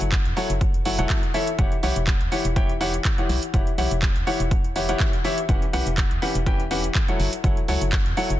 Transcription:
0.01 F#1, closed hi-hat
0.12 kick, clap, closed hi-hat
0.26 F#2, closed hi-hat
0.37 F#3 E4 A4 C#5 F#5, open hi-hat
0.50 F#1, closed hi-hat
0.61 kick, closed hi-hat
0.74 closed hi-hat
0.85 F#3 E4 A4 C#5 F#5, open hi-hat
0.99 E1 F#3 E4 A4 C#5 F#5, closed hi-hat
1.10 kick, clap, closed hi-hat
1.23 closed hi-hat
1.34 E3 E4 A4 C#5 E5, open hi-hat
1.47 closed hi-hat
1.59 E1 E3 E4 G4 C#5 F#5, kick, closed hi-hat
1.72 closed hi-hat
1.83 B1 E3 E4 G4 C#5 F#5, open hi-hat
1.96 E1, closed hi-hat
2.07 kick, clap, closed hi-hat
2.21 E2, closed hi-hat
2.32 E3 E4 G4 C#5 F#5, open hi-hat
2.45 E1, closed hi-hat
2.56 E3 E4 G4 C#5 G5, kick, closed hi-hat
2.69 closed hi-hat
2.81 E3 E4 G4 C#5 F#5, open hi-hat
2.94 closed hi-hat
3.05 kick, clap, closed hi-hat
3.18 E3 E4 G4 C#5 F#5, closed hi-hat
3.29 B1, open hi-hat
3.43 closed hi-hat
3.54 E1 E3 E4 G4 C#5 F#5, kick, closed hi-hat
3.67 closed hi-hat
3.78 B1 E3 E4 G4 C#5 F#5, open hi-hat
3.91 E1, closed hi-hat
4.02 kick, clap, closed hi-hat
4.16 E2, closed hi-hat
4.27 E3 E4 G4 C#5 F#5, open hi-hat
4.40 E1, closed hi-hat
4.51 kick, closed hi-hat
4.64 closed hi-hat
4.76 E3 E4 G4 C#5 F#5, open hi-hat
4.89 E3 E4 G4 C#5 F#5, closed hi-hat
5.00 kick, clap, closed hi-hat
5.13 closed hi-hat
5.24 E3 E4 G4 C#5 E5, open hi-hat
5.38 closed hi-hat
5.49 E1 E3 C#4 G4 B4 F#5, kick, closed hi-hat
5.62 closed hi-hat
5.73 B1 E3 C#4 G4 B4 F#5, open hi-hat
5.86 E1, closed hi-hat
5.98 kick, clap, closed hi-hat
6.11 E2, closed hi-hat
6.22 E3 C#4 G4 B4 F#5, open hi-hat
6.35 E1, closed hi-hat
6.46 E3 C#4 G4 B4 G5, kick, closed hi-hat
6.60 closed hi-hat
6.71 E3 C#4 G4 B4 F#5, open hi-hat
6.84 closed hi-hat
6.95 kick, clap, closed hi-hat
7.08 F#3 E4 A4 C#5 F#5, closed hi-hat
7.20 F#1, open hi-hat
7.33 closed hi-hat
7.44 F#1 F#3 E4 A4 C#5 F#5, kick, closed hi-hat
7.57 closed hi-hat
7.68 C#2 F#3 E4 A4 C#5 F#5, open hi-hat
7.81 F#1, closed hi-hat
7.92 kick, clap, closed hi-hat
8.06 F#2, closed hi-hat
8.17 F#3 E4 A4 C#5 F#5, open hi-hat
8.30 F#1, closed hi-hat

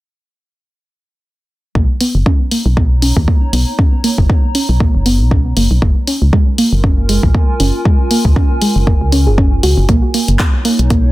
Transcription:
1.75 B1 A#3 D#4, kick
1.90 A#5
2.01 B3, open hi-hat
2.15 F#1
2.26 C#4 C#5, kick
2.51 A#3, open hi-hat
2.66 B1
2.77 B3, kick
3.02 C#4, open hi-hat
3.17 D#2, kick
3.28 A#3, kick
3.53 B1 B3, open hi-hat
3.78 C#4, kick
4.04 A#3, open hi-hat
4.18 F#1, kick
4.29 B3, kick
4.55 C#4, open hi-hat
4.69 B1
4.80 A#3, kick
4.95 F#1
5.06 B3, open hi-hat
5.20 B1
5.31 C#4, kick
5.57 F#1 A#3, open hi-hat
5.71 B1
5.82 F#1 A#3 F4, kick
6.01 A#4
6.07 C#4, open hi-hat
6.22 C#2
6.33 G#3 G#5, kick
6.58 A#3, open hi-hat
6.73 F#1
6.84 C#4, kick
7.09 G#3, open hi-hat
7.23 A#1, kick
7.35 A#3, kick
7.60 F#1 C#4, open hi-hat
7.85 G#3, kick
8.11 A#3, open hi-hat
8.25 C#2, kick
8.36 C#4, kick
8.62 G#3, open hi-hat
8.76 F#1
8.87 A#3, kick
9.01 C#2
9.12 C#4, open hi-hat
9.27 F#1 G#4
9.38 C#4, kick
9.63 C#2 F#4, open hi-hat
9.78 F#1
9.89 B1 A#3 D#4, kick, closed hi-hat
9.98 C#5
10.14 A#3, open hi-hat
10.28 F#1, closed hi-hat
10.39 B3, kick, clap, closed hi-hat
10.64 A#3 A#5, open hi-hat
10.79 B1, closed hi-hat
10.90 A#3, kick, closed hi-hat

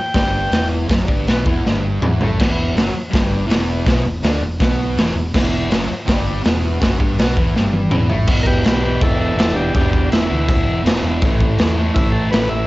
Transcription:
Already playing: G5
0.14 G1 G2 G3, kick, snare, open hi-hat
0.52 E1 E2 E3, snare, open hi-hat
0.89 F#1 F#2 F#3, kick, snare, open hi-hat
1.06 G1 G2 G3, kick
1.27 B1 B2 B3, snare, open hi-hat
1.45 E1 E2 E3, kick
1.64 G1 G2 G3, snare
2.02 E1 E2 E3, mid tom
2.21 A1 A2 A3, floor tom
2.39 E1 E2 E3, kick, snare, crash
2.76 F#1 F#2 F#3, snare, open hi-hat
2.93 muted distorted electric guitar stroke, muted fingered electric bass stroke
3.10 G1 G2 G3, kick, open hi-hat
3.15 snare
3.46 E1 E2 E3, open hi-hat
3.51 snare
3.85 B1 B2 B3, kick, snare, open hi-hat
4.04 E1 E2
4.22 D2 D3 D4, snare, open hi-hat
4.41 E1 E2
4.59 B1 B2 B3, kick, snare, open hi-hat
4.97 E1 E2 E3, snare, open hi-hat
5.15 E1 E2
5.34 E1 E2 E3, kick, snare, crash
5.71 F#1 F#2 F#3, snare, open hi-hat
5.89 muted distorted electric guitar stroke, muted fingered electric bass stroke
6.06 G1 G2 G3, kick, snare, open hi-hat
6.43 E1 E2 E3, snare, open hi-hat
6.80 F#1 F#2 F#3, kick, snare, open hi-hat
6.98 G1 G2 G3, kick
7.17 B1 B2 B3, snare, open hi-hat
7.36 E1 E2 E3, kick
7.55 G1 G2 G3, snare
7.73 high tom
7.91 E1 E2 E3, mid tom
8.08 A1 A2 A3, floor tom
8.27 E1 E2 B2, kick, crash
8.31 E3
8.43 G4 A#4, kick
8.47 B4
8.64 B1 G4 B4, snare, crash
8.81 B2 E3 G4
8.85 E2 B4
9.01 E1 E4 A4, kick, crash
9.20 E4 A4
9.36 E1 E2 B2 E4 A4, snare, crash
9.41 E3
9.55 E1 D4 G4
9.74 E1 E2 B2 D4 G4, kick, crash
9.79 E3
9.91 E1 D4 G4, kick
10.11 E1 E4, snare, crash
10.28 D2 B2 E3
10.33 E2
10.48 D2, kick, crash
10.67 E1
10.83 E1 E2 B2, crash
10.87 E3, snare
11.03 E1
11.22 A1 A2 E3, kick, crash
11.26 A3
11.41 kick
11.58 E2, snare, crash
11.77 A2 E3 A3
11.95 A1 E4, kick, crash
12.12 A4
12.31 A1 A2 E3 B4, snare, crash
12.36 A3
12.49 A1 E5

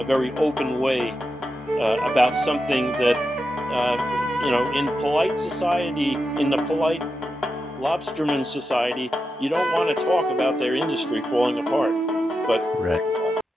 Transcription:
Already playing: D2 A3
0.14 D3 A3
0.36 D3 A3
0.57 D3 A3
1.00 D3 A3
1.21 D3 A3
1.42 D2 D3 A3
1.67 A4
1.83 D3 A3 A4
1.97 B4
2.07 D3 A3 D5
2.20 F#5
2.28 D3 A3 F#5
2.43 D5
2.54 E5
2.72 D3 A3 D5
2.94 D3 A3
3.14 D3 A3
3.37 B4
3.57 D3 A3
3.79 D3 A3
3.99 D3 A3
4.43 D3 A3
4.65 D3 A3
4.87 D3 A3 A4
5.29 D3 A3
5.51 D3 A3 D4
5.71 D3 A3
6.15 D3 A3
6.36 D3 A3
6.58 D3 A3
7.01 D3 A3
7.22 D3 A3
7.43 D3 A3
7.85 D3 A3
8.07 D3 A3
8.28 D3 A3
8.70 D3 A3
8.91 D3 A3
9.13 D3 A3
9.55 D3 A3 B4
9.76 D3 A3 A4
9.90 A4
9.97 D3 A3 F#4
10.39 D3 A3 D4
10.61 D3 A3 E4
10.81 D3 A3
11.03 D4
11.19 E4
11.24 D3 A3 D4
11.44 D3 A3
11.66 A3 E4
12.08 A3 E4
12.30 A3 E4 F#4
12.44 B4
12.52 A3 E4 A4
12.94 A3 E4
13.15 A3 E4
13.36 A3 E4

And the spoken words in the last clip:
a, very open way uh, about something that, uh, you know, in polite society, in the polite lobsterman society, you don't want to talk about their industry falling apart. But right. Uh,